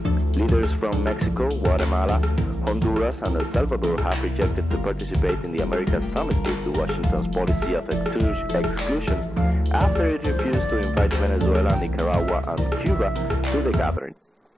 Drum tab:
HH |--x---x---x---x-|--x---x---x---x-|--x---x---x---x-|--x---x---x---x-|
SH |xxxxxxxxxxxxxxxx|xxxxxxxxxxxxxxxx|xxxxxxxxxxxxxxxx|xxxxxxxxxxxxxxxx|
CP |------------x---|------------x---|------------x---|------------x---|
SD |----r--r---rr--r|----r--r---r--r-|----r--r----r--r|----r--r---r--r-|
BD |---o----o--o----|o--o----o-----o-|---o----o--o----|o--o----o-----o-|

HH |--x---x---x---x-|--x---x---x---x-|
SH |xxxxxxxxxxxxxxxx|xxxxxxxxxxxxxxxx|
CP |------------x---|------------x---|
SD |----r--r---rr--r|----r--r---r--r-|
BD |---o----o--o----|o--o----o-----o-|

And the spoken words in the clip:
Leaders from Mexico, Guatemala, Honduras, and El Salvador have rejected to participate in the Americas Summit due to Washington's policy of exclusion after it refused to invite Venezuela, Nicaragua, and Cuba to the gathering.